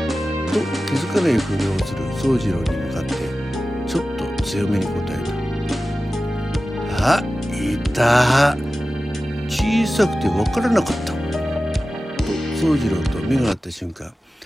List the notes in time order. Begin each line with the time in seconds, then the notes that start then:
Already playing: D#2 D#3 G3 A#3 D#4 G4 A#4
0.08 C5, snare
0.48 G2 D#4 G4 A#4, snare, clap
0.73 snare
0.95 snare
1.16 snare
1.37 G1, snare
1.60 snare
1.79 G#1 C3 D#3 G3 A#3 C5, kick, closed hi-hat
1.83 G5
2.23 closed hi-hat
2.66 C2 C#5, kick, closed hi-hat
3.09 A#4, snare, closed hi-hat
3.53 C3 A#3 G4 G#4, closed hi-hat
3.95 A#4, closed hi-hat
4.18 G#4
4.38 F1 D#3 G3 G#3 A#3 F4 A#4, kick, closed hi-hat
4.76 A#4
4.82 G#4, closed hi-hat
5.19 F#4
5.25 G#1 G4, closed hi-hat
5.69 F4, snare, closed hi-hat
6.13 G#4, closed hi-hat
6.53 D#3 G3 G#3 A#3 A#4, kick, closed hi-hat
6.77 G#4
6.97 A#1 D3 G#3 C4 G4, kick, closed hi-hat
7.42 closed hi-hat
7.85 D2, kick, closed hi-hat
8.28 snare, closed hi-hat
8.73 closed hi-hat
9.15 closed hi-hat
9.59 D#2 C3 D#3 G#3 C4 D#4 G#4 G#5, kick, closed hi-hat
10.02 G5, closed hi-hat
10.25 G#5
10.38 F#5
10.46 F2 G5, kick, closed hi-hat
10.88 D#2 F3 G3 A#3 C#4 G4 F5, snare, closed hi-hat
11.32 D#5, closed hi-hat
11.47 D5
11.56 D#5
11.74 kick, closed hi-hat
12.17 D#2 D#3 G3 A#3 C#4 D#4 F#4 G4, kick, crash
12.22 A#4
12.26 G4
12.62 ride
13.05 kick, ride
13.49 A#1, clap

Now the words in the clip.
と気づかないふりをする宗次郎に向かってちょっと強めに答えた「あいた。小さくて分からなかった」と宗次郎と目が合った瞬間